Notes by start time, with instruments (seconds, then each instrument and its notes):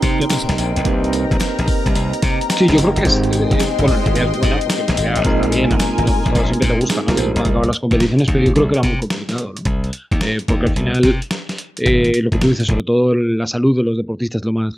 Already playing: tine electric piano A#3 C4 D#4 G4 C5, analog synth pad D#4 A#4 G5 C6
0.02 slap bass C3, kick, snare, closed hi-hat, tambourine
0.21 closed hi-hat
0.30 snare, clap, closed hi-hat, tambourine
0.49 slap bass C2, snare, closed hi-hat
0.58 slap bass A#1, closed hi-hat, tambourine
0.76 slap bass B1, closed hi-hat
0.84 slap bass C2, tine electric piano A#3 C4 D#4 G4 B4, analog synth pad A#5, kick, closed hi-hat
0.93 tine electric piano C5
1.04 closed hi-hat
1.13 closed hi-hat, tambourine
1.31 slap bass A#1, kick, closed hi-hat
1.40 snare, clap, closed hi-hat, tambourine
1.59 slap bass A#1, closed hi-hat
1.68 kick, open hi-hat, tambourine
1.86 slap bass C2, kick, closed hi-hat
1.95 slap bass C2, closed hi-hat, tambourine
2.13 closed hi-hat
2.22 slap bass C3, kick, snare, closed hi-hat, tambourine
2.41 closed hi-hat
2.50 snare, clap, closed hi-hat, tambourine
2.68 slap bass C2, snare, closed hi-hat
2.78 slap bass F#1, closed hi-hat, tambourine
2.96 slap bass G1, closed hi-hat
3.05 slap bass G#1, tine electric piano G#3 C4 D#4 G4 C5, analog synth pad G#3 D#5 G5 C6, kick, closed hi-hat
3.23 closed hi-hat
3.33 closed hi-hat, tambourine
3.51 slap bass G1, kick, closed hi-hat
3.60 snare, clap, closed hi-hat, tambourine
3.79 slap bass G1, closed hi-hat
3.88 kick, open hi-hat, tambourine
4.06 slap bass G#1, kick, closed hi-hat
4.15 slap bass G#1, closed hi-hat, tambourine
4.34 closed hi-hat
4.43 slap bass G#2, kick, snare, closed hi-hat, tambourine
4.61 closed hi-hat
4.70 snare, clap, closed hi-hat, tambourine
4.88 slap bass A#1, snare, closed hi-hat
4.97 slap bass G#1, closed hi-hat, tambourine
5.16 slap bass A1, closed hi-hat
5.25 slap bass A#1, tine electric piano G#3 C4 D#4 F4 A#4, analog synth pad A#4 G#5, kick, closed hi-hat
5.43 closed hi-hat
5.52 closed hi-hat, tambourine
5.71 slap bass G#1, kick, closed hi-hat
5.80 snare, clap, closed hi-hat, tambourine
5.98 slap bass G#1, closed hi-hat
6.07 kick, open hi-hat, tambourine
6.26 slap bass A#1, kick, closed hi-hat
6.35 slap bass A#1, kick, closed hi-hat, tambourine
6.53 closed hi-hat
6.62 slap bass A#2, kick, snare, closed hi-hat, tambourine
6.81 closed hi-hat
6.90 tine electric piano D#4 G#4, snare, clap, closed hi-hat, tambourine
7.08 slap bass C2, tine electric piano F4 A#4, snare, closed hi-hat
7.17 slap bass A#1, tine electric piano G4 C5, closed hi-hat, tambourine
7.36 slap bass B1, tine electric piano A#4 D#5, closed hi-hat
7.45 slap bass C2, kick, closed hi-hat
7.64 closed hi-hat
7.73 closed hi-hat
7.91 slap bass D#2, kick, closed hi-hat
8.00 snare, closed hi-hat
8.19 closed hi-hat
8.28 slap bass D#2, kick, closed hi-hat
8.46 kick, closed hi-hat
8.55 slap bass C2, closed hi-hat
8.74 closed hi-hat
8.83 slap bass C3, kick, snare, closed hi-hat
9.02 closed hi-hat
9.10 snare, closed hi-hat
9.29 snare, closed hi-hat
9.38 closed hi-hat
9.57 closed hi-hat
9.65 slap bass C2, kick, closed hi-hat
9.84 closed hi-hat
9.93 closed hi-hat
10.11 slap bass D#2, kick, closed hi-hat
10.21 snare, closed hi-hat
10.39 closed hi-hat
10.48 slap bass D#2, kick, closed hi-hat
10.67 kick, closed hi-hat
10.76 slap bass C2, closed hi-hat
10.95 closed hi-hat
11.03 slap bass C3, kick, snare, closed hi-hat
11.22 closed hi-hat
11.31 snare, closed hi-hat
11.49 snare, closed hi-hat
11.58 closed hi-hat
11.77 closed hi-hat
11.86 slap bass G#1, kick, closed hi-hat
12.04 closed hi-hat
12.14 closed hi-hat
12.32 slap bass A#1, kick, closed hi-hat
12.41 snare, closed hi-hat
12.60 closed hi-hat
12.69 slap bass A#1, kick, closed hi-hat